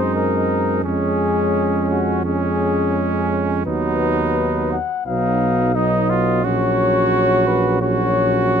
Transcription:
Already playing: F#2 G#3 C4 D#4 C5
0.15 A#4
0.84 F2 G#3 C#4 G#4
1.91 F#4
2.25 G#3 C#4 G#4
3.66 D#2 F#3 B3 D#4 B4
4.72 F#5
5.06 B1 F#3 B3 D#4 F5
5.75 F#3 B3 D#4 D#5
6.10 F4
6.44 A#1 F#3 C#4 F#4 C#5
7.48 B4
7.81 F#3 C#4 F#4 C#5

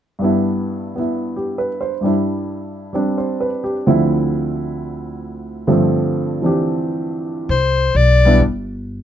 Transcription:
0.19 G2 G3 B3 D4
0.24 E4
0.96 B3 E4
1.36 G4
1.58 B4
1.81 C5
2.01 G2 G3 D4
2.06 E4
2.93 G3 C4 D4
3.18 C5
3.40 B4
3.64 G4
3.86 D2 D3 F3 C4 E4
5.67 G2 D3 F3 A3 C4
6.42 E3 C4 D4 G4
7.49 C2 C5
7.95 B1 D5
8.25 G3 B3 D4 E4
8.40 G1

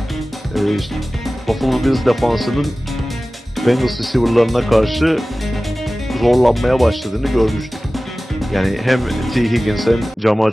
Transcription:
0.09 D#1 D#3, kick, closed hi-hat, tambourine
0.21 closed hi-hat, tambourine
0.32 snare, closed hi-hat, tambourine
0.45 D#1, kick, tambourine
0.55 snare, closed hi-hat, tambourine
0.68 F#3, snare, tambourine
0.78 kick, closed hi-hat, tambourine
0.91 D#1 D#3, snare, tambourine
1.02 closed hi-hat, tambourine
1.14 A#3, kick, tambourine
1.25 A#1, snare, closed hi-hat, tambourine
1.37 snare, tambourine
1.48 C#4, kick, closed hi-hat, tambourine
1.60 D#1, snare, closed hi-hat, tambourine
1.72 D#3, snare, tambourine
1.83 D#3, kick, closed hi-hat, tambourine
1.94 D#1 A#3, snare, closed hi-hat, tambourine
2.07 A#3, snare, tambourine
2.18 D#3, kick, closed hi-hat, tambourine
2.30 D#1 G#3, tambourine
2.40 snare, closed hi-hat, tambourine
2.53 F#3, kick
2.64 kick, closed hi-hat, tambourine
2.76 D#1, tambourine
2.87 C#3, closed hi-hat, tambourine
2.99 kick, tambourine
3.10 A#1 A#3, closed hi-hat, tambourine
3.22 closed hi-hat, tambourine
3.33 closed hi-hat, tambourine
3.45 D#1, tambourine
3.56 D#3, snare, closed hi-hat, tambourine
3.63 snare, closed hi-hat
3.68 snare, closed hi-hat, tambourine
3.74 snare, closed hi-hat
3.79 G#1 G#3, kick, closed hi-hat, tambourine
3.90 closed hi-hat, tambourine
4.03 snare, closed hi-hat, tambourine
4.14 G#1, kick, tambourine
4.25 snare, closed hi-hat, tambourine
4.37 B3, snare, tambourine
4.49 kick, closed hi-hat, tambourine
4.61 G#1 G#3, snare, tambourine
4.72 closed hi-hat, tambourine
4.83 D#4, kick, tambourine
4.94 D#2, closed hi-hat, tambourine
5.07 tambourine
5.18 F#4, snare, open hi-hat, tambourine
5.30 G#1, snare, tambourine
5.41 G#3, closed hi-hat, tambourine
5.53 G#3, snare, tambourine
5.64 G#1 D#4, closed hi-hat, tambourine
5.75 D#4, closed hi-hat, tambourine
5.86 G#3, kick, closed hi-hat, tambourine
5.99 G#1 C#4, tambourine
6.10 snare, closed hi-hat, tambourine
6.22 B3, kick, tambourine
6.33 kick, closed hi-hat, tambourine
6.46 G#1, tambourine
6.56 F#3, closed hi-hat, tambourine
6.67 kick, tambourine
6.79 D#2 D#4, closed hi-hat, tambourine
6.91 closed hi-hat, tambourine
7.02 closed hi-hat, tambourine
7.15 G#1, tambourine
7.25 G#3, snare, closed hi-hat, tambourine
7.37 snare, tambourine
7.48 D#1 D#3, kick, closed hi-hat, tambourine
7.60 closed hi-hat, tambourine
7.72 snare, closed hi-hat, tambourine
7.84 D#1, kick, tambourine
7.94 snare, closed hi-hat, tambourine
8.07 F#3, snare, tambourine
8.18 snare, closed hi-hat, tambourine
8.30 D#1 D#3, kick, tambourine
8.41 snare, closed hi-hat, tambourine
8.53 A#3, snare, tambourine
8.63 A#1, kick, closed hi-hat, tambourine
8.76 snare, tambourine
8.87 C#4, snare, open hi-hat, tambourine
8.99 D#1, snare, tambourine
9.10 D#3, snare, closed hi-hat, tambourine
9.16 snare, closed hi-hat
9.22 D#3, snare, closed hi-hat, tambourine
9.27 snare, closed hi-hat
9.33 D#1 A#3, closed hi-hat, tambourine
9.44 A#3, closed hi-hat, tambourine
9.56 D#3, kick, closed hi-hat, tambourine
9.68 D#1 G#3, tambourine
9.79 snare, closed hi-hat, tambourine
9.90 F#3, kick, tambourine
10.01 snare, closed hi-hat, tambourine

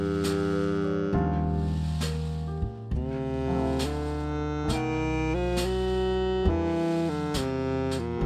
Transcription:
Already playing: E2 G2 G3 B3 D4 F#4
0.24 G4, snare, hi-hat pedal
0.53 B4
0.84 C#5
1.12 D#2 F3 G3 C#4 F4, brush sweep
2.01 A#4, snare, hi-hat pedal
2.47 G4
2.62 A2
2.90 D2, brush sweep
2.95 C3
3.48 F3 A3
3.55 C4
3.59 E4
3.79 snare, hi-hat pedal
3.84 D3
4.64 D#3 A3
4.68 B1 D#4, brush sweep, snare
4.73 D#3 F#5
5.34 F3
5.57 snare, hi-hat pedal
5.65 F#3
6.43 E2 G3 A#3 D4, brush sweep
6.48 E3 E4
7.09 D3
7.34 E2 C3, snare, hi-hat pedal
7.91 snare
7.99 A#2
8.17 D#2 G3 C4, brush sweep

